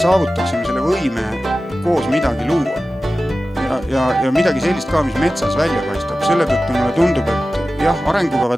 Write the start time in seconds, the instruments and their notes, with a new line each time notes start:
Already playing: steel-string acoustic guitar A3 D4 F#4
0.00 resonator guitar played with a steel bar E5
0.11 upright bass F2, steel-string acoustic guitar F2, resonator guitar played with a steel bar D5
0.27 resonator guitar played with a steel bar F5
0.37 steel-string acoustic guitar F3 A3 C4 F4, five-string banjo A3 C4 F4, mandolin C4 F4 C5 A5, resonator guitar played with a steel bar F5
0.53 resonator guitar played with a steel bar E5
0.64 upright bass C2, steel-string acoustic guitar C3, resonator guitar played with a steel bar D5
0.90 steel-string acoustic guitar F3 A3 C4 F4, five-string banjo A3 C4 F4, mandolin C4 F4 C5 A5, resonator guitar played with a steel bar C5
1.05 steel-string acoustic guitar C4 F4
1.17 upright bass C2, steel-string acoustic guitar C3, resonator guitar played with a steel bar A4
1.32 resonator guitar played with a steel bar B4
1.43 steel-string acoustic guitar E3 G3 C4 E4, five-string banjo G3 C4 E4, mandolin C4 E4 C5 G5, resonator guitar played with a steel bar A4
1.70 upright bass G1, steel-string acoustic guitar G2, resonator guitar played with a steel bar A4
1.96 steel-string acoustic guitar E3 G3 C4 E4, five-string banjo G3 C4 E4, mandolin C4 E4 C5 G5
2.12 resonator guitar played with a steel bar E5
2.22 upright bass D2, steel-string acoustic guitar D3, resonator guitar played with a steel bar D5
2.39 resonator guitar played with a steel bar F#5
2.49 steel-string acoustic guitar D3 A3 D4 F#4, mandolin A3 F#4 D5 A5, five-string banjo A3 D4, resonator guitar played with a steel bar F#5
2.65 resonator guitar played with a steel bar E5
2.76 upright bass B1, steel-string acoustic guitar A2, resonator guitar played with a steel bar D5
3.02 upright bass A1, steel-string acoustic guitar D3 A3 D4 F#4, mandolin A3 F#4 D5 A5, five-string banjo A3 D4
3.18 resonator guitar played with a steel bar A4
3.29 upright bass G1, steel-string acoustic guitar G2, resonator guitar played with a steel bar B4
3.55 steel-string acoustic guitar D3 G3 B3 G4, five-string banjo G3 B3 D4, mandolin B3 G4 D5 G5, fiddle G4
3.70 steel-string acoustic guitar B3 G4
3.82 upright bass D2, steel-string acoustic guitar A2, fiddle B4
3.90 fiddle C5
4.08 steel-string acoustic guitar B2, five-string banjo G3 B3 D4, mandolin B3 G4 D5 G5, fiddle B4
4.16 fiddle G4
4.35 upright bass C2, steel-string acoustic guitar C3, five-string banjo G3, resonator guitar played with a steel bar E5
4.61 steel-string acoustic guitar E3 G3 C4 E4, mandolin C4 E4 C5 G5, five-string banjo G4, resonator guitar played with a steel bar D5
4.75 five-string banjo C4, steel-string acoustic guitar C4 E4
4.88 upright bass G1, steel-string acoustic guitar G2, five-string banjo E4, resonator guitar played with a steel bar C5
5.03 five-string banjo G4
5.14 steel-string acoustic guitar E3 G3 C4 E4, five-string banjo G3, mandolin C4 E4 C5 G5, resonator guitar played with a steel bar C5
5.30 five-string banjo E4
5.42 upright bass G1, steel-string acoustic guitar G2, five-string banjo G3, resonator guitar played with a steel bar D5
5.56 five-string banjo B3
5.67 steel-string acoustic guitar D3 G3 B3 G4, mandolin B3 G4 D5 G5, five-string banjo D4, resonator guitar played with a steel bar B4
5.83 five-string banjo G4
5.94 upright bass D2, steel-string acoustic guitar D3, five-string banjo G3, resonator guitar played with a steel bar D5
6.09 five-string banjo D4
6.19 steel-string acoustic guitar D3 G3 B3 G4, mandolin B3 G4 D5 G5, five-string banjo G4, resonator guitar played with a steel bar D5
6.36 five-string banjo B3
6.46 upright bass G1, steel-string acoustic guitar G2, five-string banjo G3, resonator guitar played with a steel bar E5
6.62 five-string banjo D4
6.72 steel-string acoustic guitar D3 G3 B3 G4, mandolin B3 G4 D5 G5, five-string banjo G4, resonator guitar played with a steel bar D5
6.89 five-string banjo B3
7.00 upright bass D2, steel-string acoustic guitar D3, five-string banjo D4, resonator guitar played with a steel bar E5
7.15 five-string banjo G4
7.26 steel-string acoustic guitar D3 G3 B3 G4, five-string banjo G3, mandolin B3 G4 D5 G5, resonator guitar played with a steel bar D5
7.41 five-string banjo D4
7.53 upright bass G1, steel-string acoustic guitar G2, five-string banjo D4, resonator guitar played with a steel bar B4
7.68 resonator guitar played with a steel bar A4
7.79 steel-string acoustic guitar D3 G3 B3 G4, mandolin B3 G4 D5 G5, five-string banjo G4
7.93 steel-string acoustic guitar B3 G4, five-string banjo D4, resonator guitar played with a steel bar B4
8.05 upright bass D2, steel-string acoustic guitar D3, five-string banjo G3, resonator guitar played with a steel bar D5
8.20 five-string banjo G4
8.31 steel-string acoustic guitar D3 G3 B3 G4, mandolin B3 G4 D5 G5, five-string banjo D4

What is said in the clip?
saavutaksime selle võime koos midagi luua ja, ja, ja midagi sellist ka, mis metsas välja paistab. selle tõttu mulle tundub, et jah, arengukava